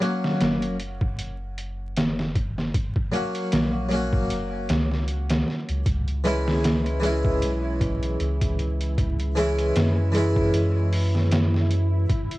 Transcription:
0.00 harpsichord F#3 A#3 C#4 F#4, closed hi-hat
0.24 snare
0.41 sub bass F#1, snare, closed hi-hat
0.62 closed hi-hat
0.80 closed hi-hat
1.01 kick
1.19 closed hi-hat
1.58 closed hi-hat
1.96 snare, closed hi-hat
2.19 snare
2.35 kick, closed hi-hat
2.58 snare
2.74 kick, closed hi-hat
2.96 kick
3.12 harpsichord F#3 A#3 C#4 F#4, closed hi-hat
3.35 closed hi-hat
3.52 sub bass A#1, snare, closed hi-hat
3.89 harpsichord F#3 A#3 C#4, closed hi-hat
3.94 harpsichord F#4
4.13 kick
4.30 sub bass F#1, closed hi-hat
4.69 sub bass C#2, snare, closed hi-hat
4.92 snare
5.08 closed hi-hat
5.30 snare, closed hi-hat
5.48 snare
5.69 sub bass C#2, closed hi-hat
5.86 sub bass C#2, synth drone E4, kick, closed hi-hat
6.08 closed hi-hat
6.24 harpsichord E3 G#3 C#4 E4, closed hi-hat
6.48 snare
6.64 snare, closed hi-hat
6.86 closed hi-hat
7.00 harpsichord E3 G#3 C#4, closed hi-hat
7.05 harpsichord E4
7.24 kick
7.42 sub bass B1, closed hi-hat
7.81 kick, closed hi-hat
8.03 closed hi-hat
8.20 sub bass C#2, closed hi-hat
8.41 kick, closed hi-hat
8.59 closed hi-hat
8.81 closed hi-hat
8.98 kick, closed hi-hat
9.20 closed hi-hat
9.35 harpsichord E3 G#3 C#4 E4, closed hi-hat
9.58 closed hi-hat
9.76 sub bass F#2, snare, closed hi-hat
10.12 harpsichord E3 G#3 C#4, closed hi-hat
10.18 harpsichord E4
10.36 kick
10.54 closed hi-hat
10.93 open hi-hat
11.15 snare
11.31 snare, closed hi-hat
11.54 snare
11.71 closed hi-hat
12.09 kick, closed hi-hat
12.31 closed hi-hat

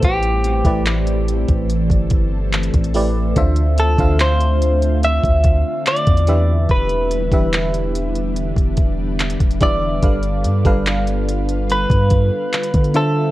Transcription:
Already playing: ambient pad E3 A3 C4 G4, fm electric piano A3 E4 G4 B4 C5
0.03 808-style bass A1, clean electric guitar G4, kick, closed hi-hat
0.23 closed hi-hat
0.44 closed hi-hat
0.65 808-style bass A1, fm electric piano A3 E4 G4 B4 D5, kick, closed hi-hat
0.86 clap, closed hi-hat
1.07 closed hi-hat
1.28 ambient pad A4, closed hi-hat
1.49 808-style bass A1, kick, closed hi-hat
1.70 closed hi-hat
1.90 808-style bass G1, kick, closed hi-hat
2.10 kick, closed hi-hat
2.53 clap, closed hi-hat
2.63 closed hi-hat
2.74 808-style bass A1, kick, closed hi-hat
2.84 closed hi-hat
2.94 fm electric piano A3 E4 G4 B4 D5, open hi-hat
3.36 808-style bass D2, fm electric piano D3 D4 F4 C5 E5, ambient pad D3 F4, kick, closed hi-hat
3.56 closed hi-hat
3.78 clean electric guitar A4, closed hi-hat
3.98 808-style bass D2, fm electric piano D3 D4 F4 C5 F5, kick, closed hi-hat
4.20 clean electric guitar C5, clap, closed hi-hat
4.41 closed hi-hat
4.62 closed hi-hat
4.82 closed hi-hat
5.03 clean electric guitar E5, closed hi-hat
5.23 808-style bass D2, kick, closed hi-hat
5.44 kick, closed hi-hat
5.86 clean electric guitar D5, clap, closed hi-hat
5.97 closed hi-hat
6.07 808-style bass E2, kick, closed hi-hat
6.17 closed hi-hat
6.27 fm electric piano E3 D4 G4 B4 E5, ambient pad G3 B3 E4, closed hi-hat
6.69 808-style bass E1, clean electric guitar B4, kick, closed hi-hat
6.90 closed hi-hat
7.11 closed hi-hat
7.32 808-style bass E1, fm electric piano E3 D4 G4 B4 E5, kick, closed hi-hat
7.53 clap, closed hi-hat
7.74 closed hi-hat
7.94 ambient pad D4, closed hi-hat
8.15 closed hi-hat
8.36 closed hi-hat
8.57 808-style bass E1, kick, closed hi-hat
8.77 kick, closed hi-hat
9.20 clap, closed hi-hat
9.30 closed hi-hat
9.40 808-style bass E1, kick, closed hi-hat
9.51 closed hi-hat
9.61 fm electric piano E3 D4 G4 B4 E5, clean electric guitar D5, kick, closed hi-hat
10.02 808-style bass G1, fm electric piano G3 D4 A4 B4 F5, ambient pad F4, kick, closed hi-hat
10.23 closed hi-hat
10.44 808-style bass G2, closed hi-hat
10.65 808-style bass G1, fm electric piano G3 D4 A4 B4 F5, kick, closed hi-hat
10.86 clap, closed hi-hat
11.07 closed hi-hat
11.29 closed hi-hat
11.49 closed hi-hat
11.70 clean electric guitar B4, closed hi-hat
11.90 808-style bass G2, kick, closed hi-hat
12.10 kick, closed hi-hat
12.53 clap, closed hi-hat
12.63 closed hi-hat
12.74 808-style bass D3, kick, closed hi-hat
12.84 closed hi-hat
12.94 fm electric piano D3 D4 F4 C5 E5, ambient pad A3 C4, clean electric guitar A4, closed hi-hat

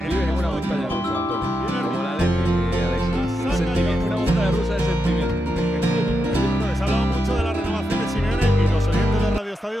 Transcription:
Already playing: steel-string acoustic guitar E4 G4
0.10 upright bass C2, steel-string acoustic guitar C3 G3 D4 E4 G4
0.36 steel-string acoustic guitar G3 D4 E4 G4
0.51 upright bass D2, steel-string acoustic guitar D4 E4 G4
0.62 steel-string acoustic guitar C3 G3 D4 E4 G4
0.78 steel-string acoustic guitar D4 E4 G4
0.89 upright bass E2, steel-string acoustic guitar G3 D4 E4 G4, glockenspiel G5 C6
1.04 steel-string acoustic guitar D4 E4 G4, glockenspiel E6
1.15 glockenspiel G5 D6
1.30 steel-string acoustic guitar D4 E4 G4, glockenspiel G5 C6
1.41 upright bass C2, steel-string acoustic guitar G3 D4 E4 G4
1.68 steel-string acoustic guitar C3 G3 D4 E4 G4
1.83 steel-string acoustic guitar D4 E4 G4
1.93 steel-string acoustic guitar G3 D4 E4 G4
2.19 upright bass F1, steel-string acoustic guitar F3 C4 F4 A4
2.45 steel-string acoustic guitar F3 C4 F4 A4
2.72 steel-string acoustic guitar F3 C4 F4 A4
2.98 steel-string acoustic guitar F3 C4 F4 A4
3.13 steel-string acoustic guitar C4 F4 A4
3.23 upright bass A1
3.39 steel-string acoustic guitar C4 F4 A4
3.49 upright bass A1, steel-string acoustic guitar F3 C4 F4 A4
3.75 upright bass F1, steel-string acoustic guitar F3 C4 F4 A4
4.00 upright bass A1
4.17 steel-string acoustic guitar C4 F4 A4
4.26 upright bass A#1, steel-string acoustic guitar A#2 D3 F3 A#3 D4 A#4
4.52 steel-string acoustic guitar F3 A#3 D4 A#4
4.78 steel-string acoustic guitar A#2 D3 F3 A#3 D4 A#4
5.04 steel-string acoustic guitar F3 A#3 D4 A#4
5.21 steel-string acoustic guitar F3 A#3 D4 A#4
5.29 upright bass D2
5.46 steel-string acoustic guitar F3 A#3 D4 A#4
5.56 upright bass D2, steel-string acoustic guitar F3 A#3 D4 A#4
5.82 upright bass A#1, steel-string acoustic guitar A#2 D3 F3 A#3 D4 A#4
6.08 upright bass A#1
6.24 steel-string acoustic guitar F3 A#3 D4 A#4
6.33 upright bass C2, steel-string acoustic guitar C3 G3 D4 E4 G4
6.60 steel-string acoustic guitar G3 D4 E4 G4
6.87 steel-string acoustic guitar C3 G3 D4 E4 G4
7.12 steel-string acoustic guitar G3 D4 E4 G4
7.27 steel-string acoustic guitar D4 E4 G4
7.38 upright bass E2
7.54 steel-string acoustic guitar D4 E4 G4
7.64 upright bass E2, steel-string acoustic guitar G3 D4 E4 G4
7.90 upright bass C2, steel-string acoustic guitar C3 G3 D4 E4 G4
8.16 upright bass F1
8.31 steel-string acoustic guitar D4 E4 G4
8.41 upright bass G1, steel-string acoustic guitar G2 D3 G3 A#3 D4 G4
8.66 steel-string acoustic guitar G3 A#3 D4 G4
8.92 steel-string acoustic guitar G2 D3 G3 A#3 D4 G4
9.19 steel-string acoustic guitar G3 A#3 D4 G4
9.34 steel-string acoustic guitar G4

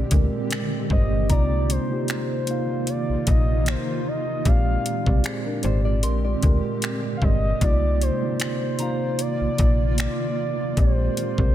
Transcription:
Already playing: tine electric piano A#2 G#3 C4 G4 D5, ambient pad D3 G#3 C4 G4
0.10 fm bass D2, tine electric piano A#2 G#3 C4 G4 A#4, kick, closed hi-hat
0.51 finger snap, closed hi-hat
0.89 fm bass G1, tine electric piano A#2 G#3 C4 G4 C5, soft synth lead D#5, kick
1.29 fm bass C2, tine electric piano C3 A#3 D#4 F4 D5, ambient pad D#3 A#3 D#4 F4, soft synth lead D5, synth bell A#5, kick, closed hi-hat
1.70 soft synth lead C5, closed hi-hat
1.89 tine electric piano C3 A#3 D#4 F4 G4
2.08 soft synth lead C5, finger snap, closed hi-hat
2.47 tine electric piano C3 A#3 D#4 F4 F5, closed hi-hat
2.87 soft synth lead D5, closed hi-hat
3.09 fm bass A#1
3.27 fm bass A#1, soft synth lead D#5, kick, closed hi-hat
3.66 soft synth lead C5, finger snap, closed hi-hat
4.08 soft synth lead D#5
4.44 fm bass A#1, tine electric piano A#2 G#3 C4 G4 D5, ambient pad D3 G#3 C4 G4, soft synth lead F5, kick, closed hi-hat
4.86 closed hi-hat
5.05 fm bass C2, tine electric piano A#2 G#3 C4 G4 D5, kick
5.24 nylon-string guitar C4 G#4, finger snap, closed hi-hat
5.46 nylon-string guitar D4 A#4
5.63 fm bass G#1, tine electric piano A#2 G#3 C4 G4 D5, nylon-string guitar C5, closed hi-hat
5.85 nylon-string guitar F4 D5
6.03 fm bass A#1, nylon-string guitar D4 A#4, synth bell C6, closed hi-hat
6.25 nylon-string guitar F4 D5
6.42 fm bass D2, tine electric piano A#2 G#3 C4 G4 A#4, kick, closed hi-hat
6.82 finger snap, closed hi-hat
7.17 tine electric piano A#2, soft synth lead F5
7.22 fm bass G1, tine electric piano G#3 C4 G4 D5, soft synth lead D#5, kick
7.60 fm bass C2, tine electric piano C3 A#3 D#4 F4 D5, ambient pad D#3 A#3 F4 D5, soft synth lead D5, kick, closed hi-hat
8.02 soft synth lead C5, closed hi-hat
8.21 tine electric piano C3 A#3 D#4 F4 D5
8.40 soft synth lead C5, finger snap, closed hi-hat
8.79 tine electric piano C3 A#3 D#4 F4 F5, synth bell A#5, closed hi-hat
9.19 soft synth lead D5, closed hi-hat
9.41 fm bass A#1
9.58 fm bass A#1, kick, closed hi-hat
9.98 soft synth lead D5, finger snap, closed hi-hat
10.76 fm bass A#1, tine electric piano A#2 G#3 C4 G4 D5, soft synth lead C5, kick, closed hi-hat
11.17 closed hi-hat
11.37 fm bass C2, tine electric piano A#2 G#3 C4 G4 A#4, kick

